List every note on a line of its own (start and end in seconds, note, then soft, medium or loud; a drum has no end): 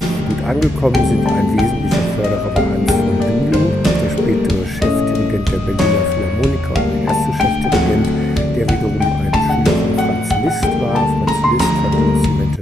0.00 0.91 D2 medium
0.00 0.91 G3 medium
0.00 0.91 A#3 soft
0.00 0.91 D4 medium
0.00 0.26 G5 medium
0.30 ride soft
0.62 kick medium
0.62 ride medium
0.94 1.56 D2 loud
0.94 2.55 G3 medium
0.94 2.55 A3 soft
0.94 2.56 C4 medium
0.94 1.28 G5 medium
0.94 kick loud
0.94 ride medium
1.26 1.56 A5 medium
1.26 ride soft
1.58 1.90 D2 loud
1.58 1.92 G5 medium
1.58 kick medium
1.58 ride medium
1.91 2.84 A1 medium
1.91 2.25 D5 medium
1.91 snare loud
1.91 ride medium
2.23 2.54 D#5 medium
2.23 ride soft
2.56 2.85 G3 medium
2.56 2.86 A3 soft
2.56 2.86 C4 medium
2.56 2.89 F5 medium
2.56 kick medium
2.56 ride medium
2.88 3.49 G1 medium
2.88 4.16 G3 soft
2.88 4.16 A3 soft
2.88 4.17 A#3 medium
2.88 3.21 G5 medium
2.88 kick loud
2.88 ride medium
3.20 3.54 D5 medium
3.20 ride soft
3.52 3.84 G1 loud
3.52 3.86 C5 medium
3.52 ride medium
3.84 4.78 D2 loud
3.84 4.54 D5 medium
3.84 snare loud
3.84 ride medium
4.17 4.47 G3 medium
4.17 4.47 A3 soft
4.17 4.47 A#3 medium
4.17 ride soft
4.50 kick medium
4.50 ride medium
4.81 5.43 A1 loud
4.81 5.25 E3 medium
4.81 5.25 A3 soft
4.81 5.25 C#4 medium
4.81 5.81 D#5 medium
4.81 kick loud
4.81 ride medium
5.15 ride soft
5.47 5.77 A1 medium
5.47 kick loud
5.47 ride medium
5.79 6.72 E2 loud
5.79 6.78 C#5 medium
5.79 snare loud
5.79 ride medium
6.12 ride soft
6.43 kick medium
6.43 ride medium
6.75 7.36 D2 loud
6.75 7.18 G3 soft
6.75 7.19 A#3 soft
6.75 7.19 D4 medium
6.75 7.09 F5 medium
6.75 kick loud
6.75 ride medium
7.07 7.41 A5 medium
7.07 ride soft
7.40 7.71 D2 loud
7.40 7.62 G5 loud
7.40 ride medium
7.64 7.72 G5 medium
7.72 8.65 D2 loud
7.72 9.62 F#3 medium
7.72 9.62 A3 soft
7.72 9.63 C4 medium
7.72 8.33 F#5 medium
7.72 snare loud
7.72 ride medium
8.04 ride soft
8.36 8.70 D5 medium
8.36 kick medium
8.36 ride medium
8.68 9.30 D2 loud
8.68 9.02 F#5 medium
8.68 kick loud
8.68 ride medium
9.00 9.34 G5 medium
9.00 ride soft
9.33 9.64 D2 loud
9.33 9.50 A5 loud
9.33 kick medium
9.33 ride medium
9.49 9.65 F#5 medium
9.65 10.59 A1 loud
9.65 10.09 F#3 medium
9.65 10.09 A3 medium
9.65 10.09 C4 medium
9.65 9.99 D5 medium
9.65 snare loud
9.65 ride medium
9.98 10.29 F#5 medium
9.98 ride soft
10.30 10.45 F#5 medium
10.30 kick medium
10.30 ride soft
10.46 10.63 F#5 medium
10.63 11.23 D2 loud
10.63 11.56 G3 soft
10.63 11.56 A3 soft
10.63 11.57 A#3 medium
10.63 10.96 G5 loud
10.63 kick loud
10.63 ride medium
10.95 11.28 A5 medium
10.95 ride soft
11.27 11.58 D2 loud
11.27 11.44 A#5 loud
11.27 ride medium
11.44 11.60 C6 loud
11.59 12.52 D2 loud
11.59 12.29 A#5 loud
11.59 snare loud
11.59 ride medium
11.92 12.21 G3 soft
11.92 12.22 A3 soft
11.92 12.22 A#3 medium
11.92 ride soft
12.24 kick medium
12.24 ride medium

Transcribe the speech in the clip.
Gut angekommen sind ein wesentlicher Förderer war Hans von Bülow, der spätere Chefdirigent der Berliner Philharmoniker oder der erste Chefdirigent, der wiederum ein Schüler von Franz Liszt war. Franz Liszt fand die Instrumente